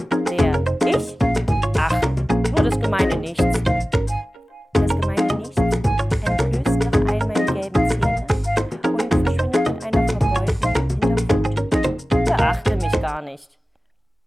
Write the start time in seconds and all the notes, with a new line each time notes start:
0.11 F3 C4 C#4 D#4 G#4 A#4, shaker
0.26 C4 G#4, finger snap, cross-stick, shaker
0.38 F1 F3 C4 D#4 G#4, finger snap, kick, cross-stick, low conga, shaker
0.54 C#4 A#4, shaker
0.66 D#4 C5, shaker
0.81 F3 C4 D#4 G#4 F5, finger snap, cross-stick, shaker
0.92 G#4 D#5, high bongo, low conga, shaker
1.08 shaker
1.20 A#1 F3 A#3 C#4 G#4 F5, kick, high bongo, shaker
1.35 finger snap, cross-stick, low bongo, shaker
1.48 G#1 G#5, kick, low conga, shaker
1.62 F4 C#5, shaker
1.74 finger snap, kick, cross-stick, open hi-hat, low bongo, shaker
1.90 A#1 D#4 C5 F5, shaker
2.02 C2 C#4 A#4, finger snap, cross-stick, high bongo, shaker
2.17 low bongo, shaker
2.29 A#1 F3 A#3 C4 C#4 G#4, shaker
2.44 finger snap, cross-stick, shaker
2.57 G#1 F3 C4 D#4 G#4, finger snap, kick, cross-stick, low conga, shaker
2.72 C4 G#4, shaker
2.84 C#4 A#4, low bongo, shaker
2.99 F3 C4 D#4 G#4 D#5, finger snap, kick, cross-stick, shaker
3.11 C4 G#4, high bongo, low conga, shaker
3.26 shaker
3.38 A#1 F3 C4 D#4 G#4 C5 F5, kick, high bongo, shaker
3.53 finger snap, cross-stick, low bongo, shaker
3.66 D#4 C5 F5, kick, low conga, shaker
3.81 shaker
3.92 G#1 C#4 A#4, finger snap, kick, cross-stick, low bongo, shaker
4.08 G#5, shaker
4.75 F1 F3 C4 D#4 G#4, finger snap, kick, cross-stick, low conga, shaker
4.90 C#4 A#4, shaker
5.03 D#4 C5, shaker
5.17 F3 C4 D#4 G#4 F5, finger snap, cross-stick, shaker
5.29 G#4 D#5, high bongo, low conga, shaker
5.44 shaker
5.57 A#1 F3 A#3 C#4 G#4 F5, kick, high bongo, shaker
5.71 finger snap, cross-stick, low bongo, shaker
5.84 G#1 G#5, kick, low conga, shaker
5.99 F4 C#5, shaker
6.11 finger snap, kick, cross-stick, open hi-hat, low bongo, shaker
6.26 A#1 D#4 C5 F5, shaker
6.39 C2 C#4 A#4, finger snap, cross-stick, high bongo, shaker
6.53 low bongo, shaker
6.66 A#1 F3 A#3 C4 C#4 G#4, shaker
6.81 finger snap, cross-stick, shaker
6.93 G#1 F3 C4 D#4 G#4, finger snap, kick, cross-stick, low conga, shaker
7.09 C4 G#4, shaker
7.21 C#4 A#4, shaker
7.35 F3 C4 D#4 G#4 D#5, finger snap, cross-stick, shaker
7.47 D#4 C5, high bongo, low conga, shaker
7.63 shaker
7.75 A#1 F3 C4 D#4 G#4 F5, kick, high bongo, shaker
7.89 finger snap, cross-stick, low bongo, shaker
8.02 D#4 A#4 F5, kick, low conga, shaker
8.17 shaker
8.29 G#1 C4 G#4, finger snap, kick, cross-stick, open hi-hat, low bongo, shaker
8.44 F5, shaker
8.57 D#4 C5, finger snap, cross-stick, high bongo, shaker
8.71 low bongo, shaker
8.84 F3 C4 C#4 D#4 G#4 A#4, shaker
8.99 C4 G#4, finger snap, cross-stick, shaker
9.11 F1 F3 C4 D#4 G#4, finger snap, kick, cross-stick, low conga, shaker
9.27 C#4 A#4, shaker
9.39 D#4 C5, shaker
9.53 F3 C4 D#4 G#4 F5, finger snap, cross-stick, shaker
9.65 G#4 D#5, high bongo, low conga, shaker
9.81 shaker
9.93 A#1 F3 A#3 C#4 G#4 F5, kick, high bongo, shaker
10.08 finger snap, cross-stick, low bongo, shaker
10.21 G#1 G#5, kick, low conga, shaker
10.35 F4 C#5, shaker
10.47 finger snap, kick, cross-stick, open hi-hat, low bongo, shaker
10.62 A#1 D#4 C5 F5, shaker
10.75 C2 C#4 A#4, finger snap, cross-stick, high bongo, shaker
10.90 low bongo, shaker
11.02 A#1 F3 A#3 C4 C#4 G#4, shaker
11.17 finger snap, cross-stick, shaker
11.29 G#1 F3 C4 D#4 G#4, finger snap, kick, cross-stick, low conga, shaker
11.45 C4 G#4, shaker
11.57 C#4 A#4, low bongo, shaker
11.72 F3 C4 D#4 G#4 D#5, finger snap, kick, cross-stick, shaker
11.83 D#4 C5, high bongo, low conga, shaker
11.99 shaker
12.11 A#1 F3 C4 D#4 G#4 F5, kick, high bongo, shaker
12.26 finger snap, cross-stick, low bongo, shaker
12.39 D#4 A#4 F5, kick, low conga, shaker
12.53 shaker
12.65 G#1 C4 G#4, finger snap, kick, cross-stick, low bongo, shaker
12.80 G#5, shaker
12.93 D#4 C5, finger snap, kick, cross-stick, high bongo, shaker
13.08 shaker